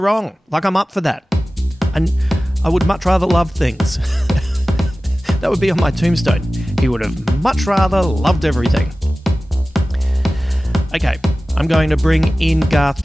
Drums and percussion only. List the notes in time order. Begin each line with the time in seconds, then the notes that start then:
1.32 kick, shaker
1.46 shaker
1.57 shaker
1.71 shaker
1.82 kick, shaker
1.96 shaker
2.07 shaker
2.20 shaker
2.31 kick, shaker
2.45 shaker
2.56 shaker
2.70 shaker
2.81 kick, shaker
2.95 shaker
3.06 shaker
3.20 shaker
3.30 kick, shaker
3.45 shaker
3.55 shaker
3.69 shaker
3.80 kick, shaker
3.94 shaker
4.05 shaker
4.19 shaker
4.30 kick, shaker
4.44 shaker
4.55 shaker
4.68 kick, shaker
4.79 kick, shaker
4.93 shaker
5.04 shaker
5.18 shaker
5.29 kick, shaker
5.43 shaker
5.54 shaker
5.68 shaker
5.78 kick, shaker
5.93 shaker
6.04 shaker
6.18 shaker
6.28 kick, shaker
6.43 shaker
6.53 shaker
6.67 shaker
6.78 kick, shaker
6.92 shaker
7.03 shaker
7.17 shaker
7.28 kick, shaker
7.42 shaker
7.53 shaker
7.67 shaker
7.77 kick, shaker
7.92 shaker
8.02 shaker
8.17 shaker
8.27 kick, shaker
8.41 shaker
8.52 shaker
8.66 kick, shaker
8.77 kick, shaker
8.91 shaker
9.02 shaker
9.16 shaker
9.26 kick, shaker
9.41 shaker
9.52 shaker
9.66 shaker
9.76 kick, shaker
9.90 shaker
10.01 shaker
10.15 shaker
10.25 kick, shaker
10.40 shaker
10.50 shaker
10.64 shaker
10.75 kick, shaker
10.89 shaker
11.00 shaker
11.14 shaker
11.24 kick, shaker
11.38 shaker
11.49 shaker
11.63 shaker
11.74 kick, shaker
11.88 shaker
11.99 shaker
12.12 shaker
12.23 kick, shaker
12.38 shaker
12.48 shaker
12.62 kick, shaker
12.73 kick, shaker
12.87 shaker
12.98 shaker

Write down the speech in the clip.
wrong. Like I'm up for that. And I would much rather love things. that would be on my tombstone. He would have much rather loved everything. Okay, I'm going to bring in Garth